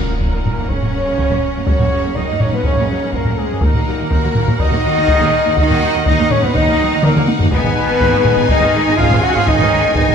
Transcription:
Already playing: timpani F#2, trombone section A#2, cello section A#3, violin section C#4 F#5, french horn section A#4, trumpet A#4, flute A#4, viola section A#4
0.09 double bass section F#2, viola section A#3
0.21 double bass section F#2, viola section C#4, violin section D#4, taiko
0.33 double bass section F#2, viola section A#3
0.45 double bass section F#2, viola section F#3, taiko low-mid
0.58 double bass section F#2, viola section A#3, taiko low-mid
0.68 double bass section F#2, trombone section C#3, cello section C#4, violin section C#4, viola section C#4, french horn section C#5, trumpet C#5, flute C#5, taiko
0.83 double bass section F#2, viola section A#3, taiko low-mid
0.95 double bass section F#2, viola section F#3
1.07 double bass section F#2, viola section A#3
1.18 double bass section F#2, viola section C#4, taiko
1.30 double bass section F#2, viola section A#3, taiko low-mid
1.55 double bass section F#2, viola section A#3
1.67 double bass section F#2, trombone section C#3, viola section C#4, cello section C#4, violin section F#4, french horn section C#5, trumpet C#5, flute C#5, taiko
1.80 double bass section F#2, viola section A#3, taiko low-mid
1.91 double bass section F#2, viola section F#3
2.03 double bass section F#2, viola section A#3
2.14 double bass section F#2, trombone section D#3, viola section C#4, cello section D#4, violin section D#4, french horn section D#5, trumpet D#5, flute D#5, taiko
2.28 double bass section F#2, viola section A#3
2.39 double bass section F#2, trombone section C#3, viola section F#3, cello section C#4, french horn section C#5, flute C#5, trumpet C#5, taiko low-mid
2.51 double bass section F#2, trombone section B2, viola section A#3, cello section B3, trumpet B4, french horn section B4, flute B4, taiko low-mid
2.65 double bass section F#2, trombone section C#3, cello section C#4, viola section C#4, flute C#5, trumpet C#5, french horn section C#5, taiko
2.77 double bass section F#2, viola section A#3, taiko low-mid
2.89 double bass section F#2, viola section F#3
3.01 double bass section F#2, viola section A#3
3.12 double bass section F#2, trombone section A#2, cello section A#3, violin section C#4, viola section C#4, french horn section A#4, trumpet A#4, flute A#4, taiko
3.25 double bass section F#2, viola section A#3, taiko low-mid
3.35 trombone section G#2, cello section G#3, french horn section G#4, flute G#4, trumpet G#4
3.50 double bass section F#2, viola section A#3
3.60 double bass section D#2, trombone section A#2, cello section A#3, violin section D#4 F#5, viola section D#4 A#4, french horn section A#4, trumpet A#4, flute A#4, taiko
3.74 double bass section D#2, viola section A#3, taiko low-mid
3.87 double bass section D#2, viola section F#3
3.99 double bass section D#2, viola section A#3
4.10 double bass section D#2, viola section D#4, violin section F#4, taiko
4.24 double bass section D#2, viola section A#3
4.35 double bass section D#2, viola section F#3, taiko low-mid
4.48 double bass section D#2, viola section A#3, taiko low-mid
4.60 double bass section D#2, trombone section D#3, cello section D#4, viola section D#4, violin section F#4, flute D#5, french horn section D#5, trumpet D#5, taiko
4.71 double bass section D#2, viola section A#3, taiko low-mid
4.84 double bass section D#2, viola section F#3
4.96 double bass section D#2, viola section A#3
5.08 double bass section D#2, viola section D#4, violin section G#4, taiko
5.20 double bass section D#2, viola section A#3, taiko low-mid
5.45 double bass section D#2, viola section A#3
5.57 double bass section D#2, trombone section D#3, cello section D#4, viola section D#4, violin section F#4, flute D#5, french horn section D#5, trumpet D#5, taiko
5.70 double bass section D#2, viola section A#3, taiko low-mid
5.82 double bass section D#2, viola section F#3
5.95 double bass section D#2, viola section A#3
6.05 double bass section D#2, trombone section D#3, cello section D#4, viola section D#4, violin section D#4, french horn section D#5, flute D#5, trumpet D#5, taiko
6.19 double bass section D#2, viola section A#3
6.29 double bass section D#2, trombone section C#3, viola section F#3, cello section C#4, french horn section C#5, flute C#5, trumpet C#5, taiko low-mid
6.42 double bass section D#2, trombone section B2, viola section A#3, cello section B3, flute B4, trumpet B4, french horn section B4, taiko low-mid
6.53 double bass section D#2, trombone section D#3, cello section D#4, viola section D#4, flute D#5, trumpet D#5, french horn section D#5, taiko
6.67 double bass section D#2, viola section A#3, taiko low-mid
6.81 double bass section D#2, viola section F#3
6.93 double bass section D#2, viola section A#3
7.03 double bass section D#2, trombone section A#2, cello section A#3, viola section D#4, flute A#4, trumpet A#4, french horn section A#4, taiko mid
7.16 double bass section D#2, viola section A#3, taiko mid
7.28 taiko high
7.40 double bass section D#2, viola section A#3, taiko low
7.51 double bass section G#1, trombone section B2, cello section B3, viola section D#4 G#4, french horn section B4, flute B4, trumpet B4, violin section G#5, taiko
7.64 double bass section G#1, viola section B3, taiko low-mid
7.77 double bass section G#1, viola section G#3
7.89 double bass section G#1, viola section B3
8.00 double bass section G#1, violin section D#4, viola section D#4, taiko
8.13 double bass section G#1, viola section B3
8.25 double bass section G#1, viola section G#3, taiko low-mid
8.37 double bass section G#1, viola section B3, taiko low-mid
8.48 double bass section G#1, trombone section D#3, cello section D#4, viola section D#4, french horn section D#5, flute D#5, trumpet D#5, taiko
8.61 double bass section G#1, viola section B3, taiko low-mid
8.74 double bass section G#1, viola section G#3
8.87 double bass section G#1, viola section B3
8.97 double bass section G#1, trombone section F3, violin section C#4, cello section F4, french horn section F5, flute F5, trumpet F5, taiko
9.01 viola section D#4
9.10 double bass section G#1, viola section B3, taiko low-mid
9.21 trombone section F#3, french horn section F#4, cello section F#4, flute F#5, trumpet F#5
9.33 double bass section G#1, trombone section F3, viola section B3, cello section F4, french horn section F5, flute F5, trumpet F5
9.46 double bass section G#1, trombone section D#3, cello section D#4, viola section D#4, flute D#5, french horn section D#5, trumpet D#5, taiko
9.59 double bass section G#1, viola section B3, taiko low-mid
9.72 double bass section G#1, viola section G#3
9.84 double bass section G#1, viola section B3
9.94 double bass section G#1, trombone section D#3, violin section B3, cello section D#4, viola section D#4, flute D#5, french horn section D#5, trumpet D#5, taiko
10.09 double bass section G#1, viola section B3

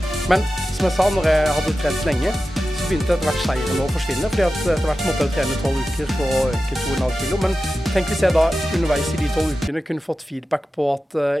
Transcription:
Already playing: analog synth pad C3 F3 G3 D#4 G4
0.02 supersaw synth F4 D5, grand piano D5, closed hi-hat
0.13 fm bass F1, open hi-hat, ride
0.24 fm bass F1, closed hi-hat
0.36 analog synth pad D3 F#3 A3 F#4 A4, supersaw synth F#5 A5, grand piano A5, kick, closed hi-hat, ride
0.47 closed hi-hat
0.58 fm bass F#1, open hi-hat, ride
0.69 fm bass F#1, closed hi-hat
0.80 supersaw synth D5 F#5, grand piano F#5, kick, snare, closed hi-hat, ride
0.91 closed hi-hat
1.02 fm bass F#1, open hi-hat, ride
1.13 fm bass F#1, closed hi-hat
1.24 supersaw synth D5 G5, grand piano G5, kick, closed hi-hat, ride
1.35 closed hi-hat
1.46 fm bass F#1, supersaw synth D5 F#5, grand piano F#5, open hi-hat, ride
1.57 fm bass F#1, closed hi-hat
1.68 kick, snare, closed hi-hat, ride
1.79 supersaw synth F#4 D5, grand piano D5, closed hi-hat
1.90 fm bass F#1, open hi-hat, ride
2.01 fm bass F#1, closed hi-hat
2.12 supersaw synth D5 F#5, grand piano F#5, kick, closed hi-hat, ride
2.23 snare, closed hi-hat
2.34 fm bass F#1, kick, open hi-hat, ride
2.45 fm bass F#1, closed hi-hat
2.56 supersaw synth F#4 D5, grand piano D5, kick, snare, closed hi-hat, ride
2.67 closed hi-hat
2.78 fm bass F#1, open hi-hat, ride
2.89 fm bass F#1, closed hi-hat
3.00 supersaw synth F#4 D5, grand piano D5, kick, closed hi-hat, ride
3.11 closed hi-hat
3.22 fm bass F#2, supersaw synth A4 C5, grand piano C5, open hi-hat, ride
3.33 fm bass F#1, closed hi-hat
3.44 kick, snare, closed hi-hat, ride
3.56 supersaw synth F#4 A4, grand piano A4, closed hi-hat
3.67 fm bass F#2, open hi-hat, ride
3.78 fm bass F#1, closed hi-hat
3.89 analog synth pad G3 A#3 G4, supersaw synth F5 A5, grand piano A5, kick, closed hi-hat, ride
4.00 closed hi-hat
4.11 fm bass G1, open hi-hat, ride
4.22 fm bass F1, closed hi-hat
4.33 supersaw synth A#4 G5, grand piano G5, kick, snare, closed hi-hat, ride
4.44 closed hi-hat
4.55 fm bass G1, open hi-hat, ride
4.66 fm bass G1, closed hi-hat
4.77 supersaw synth A#4 G5, grand piano G5, kick, closed hi-hat, ride
4.88 closed hi-hat
4.99 fm bass G1, supersaw synth D5 F5, grand piano F5, open hi-hat, ride
5.10 fm bass G1, closed hi-hat
5.21 kick, snare, closed hi-hat, ride
5.32 supersaw synth A#4 D5, grand piano D5, closed hi-hat
5.43 fm bass G1, open hi-hat, ride
5.54 fm bass G1, closed hi-hat
5.65 supersaw synth G5 A#5, grand piano A#5, kick, closed hi-hat, ride
5.76 snare, closed hi-hat
5.87 fm bass G1, kick, open hi-hat, ride
5.98 fm bass F1, closed hi-hat
6.09 supersaw synth F5 A5, grand piano A5, kick, snare, closed hi-hat, ride
6.20 closed hi-hat
6.31 fm bass G1, open hi-hat, ride
6.42 fm bass G1, closed hi-hat
6.53 supersaw synth F5 A5, grand piano A5, kick, closed hi-hat, ride
6.64 closed hi-hat
6.75 fm bass G1, supersaw synth A#4 G5, grand piano G5, open hi-hat, ride
6.86 fm bass G1, closed hi-hat
6.97 kick, snare, closed hi-hat, ride
7.08 supersaw synth D5 F5, grand piano F5, closed hi-hat
7.19 fm bass G1, open hi-hat, ride
7.30 fm bass G1, closed hi-hat
7.41 analog synth pad A#2 D#3 G3 D#4, supersaw synth D#5 G5, grand piano G5, kick, closed hi-hat, ride
7.53 closed hi-hat
7.64 fm bass D#2, open hi-hat, ride
7.75 fm bass A#1, closed hi-hat
7.85 supersaw synth D5 F5, grand piano F5, kick, snare, closed hi-hat, ride
7.97 closed hi-hat
8.08 fm bass D#2, open hi-hat, ride
8.19 fm bass D#2, closed hi-hat
8.30 supersaw synth D5 F5, grand piano F5, kick, closed hi-hat, ride
8.41 closed hi-hat
8.52 fm bass D#2, supersaw synth G4 D#5, grand piano D#5, open hi-hat, ride
8.63 fm bass D#2, closed hi-hat
8.74 kick, snare, closed hi-hat, ride
8.85 supersaw synth A#4 D5, grand piano D5, closed hi-hat
8.96 fm bass D#2, open hi-hat, ride
9.07 fm bass D#2, closed hi-hat
9.18 supersaw synth D#5 G5, grand piano G5, kick, closed hi-hat, ride
9.29 snare, closed hi-hat
9.40 fm bass D#2, kick, open hi-hat, ride
9.51 fm bass A#1, closed hi-hat
9.62 supersaw synth D5 F5, grand piano F5, kick, snare, closed hi-hat, ride

